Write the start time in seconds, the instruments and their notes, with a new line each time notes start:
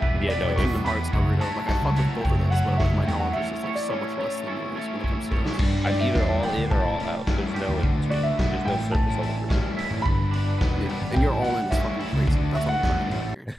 0.00 picked electric bass E1, overdriven electric guitar E3 B3 E4 G4, clean electric guitar B4, upright piano E5, kick
0.28 overdriven electric guitar E3 B3 E4 G4, clean electric guitar B4, upright piano D5, closed hi-hat
0.43 picked electric bass E1
0.56 overdriven electric guitar E3 B3 E4 G4, clean electric guitar B4, upright piano C#6, kick, snare
0.84 picked electric bass E2, overdriven electric guitar E3 B3 E4 G4, clean electric guitar B4, upright piano B5, closed hi-hat
1.12 picked electric bass F#1, overdriven electric guitar F#3 A3 C#4 F#4, clean electric guitar E4 C#5, kick
1.41 overdriven electric guitar F#3 A3 C#4 F#4, clean electric guitar E4 C#5, upright piano A5, closed hi-hat
1.67 overdriven electric guitar F#3 A3 C#4 F#4, clean electric guitar E4 C#5, upright piano A5, kick, snare
1.82 picked electric bass C#2
1.96 overdriven electric guitar F#3 A3 C#4 F#4, clean electric guitar E4 C#5, closed hi-hat
2.21 picked electric bass F#1, overdriven electric guitar F#3 A3 C#4 F#4, clean electric guitar E4, upright piano G5, kick
2.25 clean electric guitar C#5
2.50 overdriven electric guitar F#3 A3 C#4 F#4, clean electric guitar E4 C#5, upright piano F#5, closed hi-hat
2.66 picked electric bass F#1
2.77 overdriven electric guitar F#3 A3 C#4 F#4, clean electric guitar E4 C#5, upright piano E5, kick, snare
3.05 picked electric bass E2, overdriven electric guitar F#3 A3 C#4 F#4, clean electric guitar E4 C#5, upright piano G5, closed hi-hat
3.19 upright piano F#5
3.33 overdriven electric guitar A2 E3 A3 C#4 E4, clean electric guitar A4 C#5, upright piano E5
3.64 overdriven electric guitar A2 E3 A3 C#4 E4, clean electric guitar A4 C#5
3.75 upright piano D5
3.89 overdriven electric guitar A2 E3 A3, clean electric guitar A4 C#5, upright piano C#5
3.93 overdriven electric guitar C#4 E4
4.18 overdriven electric guitar A2 E3 A3 C#4, clean electric guitar A4 C#5, upright piano C#5
4.22 overdriven electric guitar E4
4.48 overdriven electric guitar A2 E3 A3 C#4 E4, clean electric guitar A4 C#5
4.76 overdriven electric guitar A2 E3 A3 C#4 E4, clean electric guitar A4 C#5
5.04 overdriven electric guitar A2 E3 A3 C#4 E4, clean electric guitar A4 C#5, kick
5.31 overdriven electric guitar A2 E3 A3 C#4 E4, clean electric guitar A4 C#5, kick
5.46 snare
5.57 overdriven electric guitar G2 D3 G3 B3 D4, picked electric bass G2, string machine G4 B4 D5 B5, kick, crash
5.85 overdriven electric guitar D3 G3 B3 D4, clean electric guitar G4, upright piano D5, open hi-hat
6.00 upright piano E5
6.14 picked electric bass E2, overdriven electric guitar G2 D3 G3 B3 D4, kick, snare
6.42 overdriven electric guitar D3 G3 B3 D4, upright piano G5, open hi-hat
6.57 picked electric bass D2, muted overdriven electric guitar stroke
6.71 overdriven electric guitar A2 E3 G3 C#4 E4, picked electric bass A2, string machine C#5 E5 A5, upright piano A5, kick
6.85 overdriven electric guitar G3 C#4 E4
6.97 overdriven electric guitar E3 G3 C#4 E4, open hi-hat
7.12 muted overdriven electric guitar stroke
7.27 overdriven electric guitar A2 E3 G3 C#4 E4, kick, snare
7.54 overdriven electric guitar E3 G3 C#4 E4, clean electric guitar G4, open hi-hat
7.68 picked electric bass D#2, overdriven electric guitar G3 C#4 E4
7.82 picked electric bass D2, overdriven electric guitar D3 A3 D4 F#4, string machine F#4 B4 D5 A5, kick
8.10 overdriven electric guitar D3 A3 D4 F#4, upright piano D5, open hi-hat
8.23 upright piano E5
8.37 picked electric bass B1, overdriven electric guitar D3 A3 D4 F#4, clean electric guitar B3, kick, snare
8.65 picked electric bass A1, overdriven electric guitar A2 E3 G3 C#4 E4, string machine G4 C#5 E5, upright piano G5, open hi-hat
8.81 muted overdriven electric guitar stroke
8.92 clean electric guitar E3, upright piano A5, kick
9.08 overdriven electric guitar G3 C#4 E4
9.22 overdriven electric guitar E3 G3 C#4 E4, open hi-hat
9.36 muted overdriven electric guitar stroke
9.49 overdriven electric guitar A2 E3 G3 C#4 E4, kick, snare
9.77 overdriven electric guitar E3 G3 C#4 E4, open hi-hat
9.90 picked electric bass A1, overdriven electric guitar G3 C#4 E4
10.02 picked electric bass G1, overdriven electric guitar G2 D3 G3 B3 D4, string machine B4 D5 B5, upright piano B5, kick
10.31 overdriven electric guitar D3 G3 B3, clean electric guitar D4, open hi-hat
10.36 overdriven electric guitar D4
10.58 picked electric bass E1, overdriven electric guitar G2 D3 G3, clean electric guitar B3, kick, snare
10.62 overdriven electric guitar B3 D4
10.88 overdriven electric guitar D3 G3 B3 D4, open hi-hat
11.01 picked electric bass G#1, muted overdriven electric guitar stroke
11.14 picked electric bass A1, overdriven electric guitar A2 E3 G3 C#4 E4, string machine C#5 E5 A5, upright piano G5, kick
11.28 overdriven electric guitar G3 C#4 E4
11.42 overdriven electric guitar E3 G3 C#4 E4, upright piano F#5, open hi-hat
11.58 muted overdriven electric guitar stroke
11.70 overdriven electric guitar A2 E3 G3 C#4 E4, upright piano E5, kick, snare
11.99 overdriven electric guitar E3 G3 C#4 E4, open hi-hat
12.13 picked electric bass C#2, overdriven electric guitar G3 C#4 E4
12.27 picked electric bass D2, overdriven electric guitar D3 A3 D4 F#4, string machine F#4 B4 D5, kick
12.54 overdriven electric guitar D3 A3 D4, upright piano E5, open hi-hat
12.59 overdriven electric guitar F#4
12.69 upright piano F#5
12.82 picked electric bass E2, overdriven electric guitar D3 A3 D4 F#4, clean electric guitar B3, kick, snare
13.10 picked electric bass A1, overdriven electric guitar A2 E3 G3 C#4 E4, string machine G4 C#5 E5, open hi-hat
13.25 muted overdriven electric guitar stroke